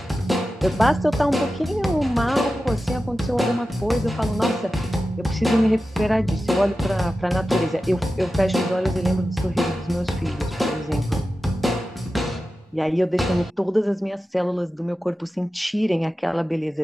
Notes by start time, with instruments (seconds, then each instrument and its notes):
0.09 kick, closed hi-hat
0.18 upright bass F#2, closed hi-hat
0.29 snare, closed hi-hat
0.61 upright bass D#2, kick, snare, closed hi-hat
0.70 upright bass F#2, closed hi-hat
0.81 kick, closed hi-hat
1.12 upright bass D#2, kick, closed hi-hat
1.31 upright bass F#1, snare, closed hi-hat
1.64 upright bass F1, closed hi-hat
1.84 upright bass F#1, kick, closed hi-hat
2.00 snare
2.16 upright bass C#2, kick, closed hi-hat
2.27 snare
2.36 snare, closed hi-hat
2.67 upright bass A#1, kick, closed hi-hat
2.78 closed hi-hat
2.87 upright bass F#1, kick, closed hi-hat
3.19 upright bass F#1, kick, closed hi-hat
3.38 upright bass A#1, snare, closed hi-hat
3.70 upright bass B1, closed hi-hat
3.79 upright bass C#2
3.90 upright bass D#2, kick, closed hi-hat
4.07 snare
4.22 upright bass F#2, kick, closed hi-hat
4.33 closed hi-hat
4.42 snare, closed hi-hat
4.73 upright bass D#2, kick, snare, closed hi-hat
4.83 upright bass F#2, closed hi-hat
4.93 kick, closed hi-hat
5.25 upright bass D#2, kick, closed hi-hat
5.45 snare, closed hi-hat
5.77 upright bass C#2, open hi-hat
5.96 upright bass F#1, kick, closed hi-hat
6.28 upright bass C#2, kick, closed hi-hat
6.39 closed hi-hat
6.48 snare, closed hi-hat
6.79 upright bass A#1, kick, snare, closed hi-hat
6.90 closed hi-hat
6.99 upright bass F#1, kick, closed hi-hat
7.31 upright bass F#1, kick, closed hi-hat
7.50 upright bass A#1, snare, closed hi-hat
7.83 upright bass B1, closed hi-hat
7.92 upright bass C#2
8.02 upright bass D#2, kick, closed hi-hat
8.19 snare
8.34 upright bass F#2, kick, closed hi-hat
8.54 snare, closed hi-hat
8.85 upright bass D#2, kick, closed hi-hat
8.95 upright bass F#2, closed hi-hat
9.05 kick, closed hi-hat
9.37 upright bass D#2, kick, closed hi-hat
9.57 upright bass F#1, snare, closed hi-hat
9.90 upright bass F1, closed hi-hat
10.08 upright bass F#1, kick, closed hi-hat
10.24 snare
10.40 upright bass C#2, kick, closed hi-hat
10.51 snare, closed hi-hat
10.60 snare, closed hi-hat
10.92 upright bass A#1, kick, closed hi-hat
11.02 closed hi-hat
11.12 upright bass F#1, kick, closed hi-hat
11.43 upright bass F#1, kick, closed hi-hat
11.63 upright bass A#1, snare, closed hi-hat
11.96 upright bass B1, closed hi-hat
12.06 upright bass C#2
12.15 upright bass D#2, kick, snare, crash
13.19 upright bass F#1, kick, snare, crash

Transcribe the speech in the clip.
Eu, basta eu estar um pouquinho mal, assim, aconteceu alguma coisa, eu falo, nossa, eu preciso me recuperar disso. Eu olho para a natureza, eu, eu fecho os olhos e lembro do sorriso dos meus filhos, por exemplo. E aí eu deixo todas as minhas células do meu corpo sentirem aquela beleza.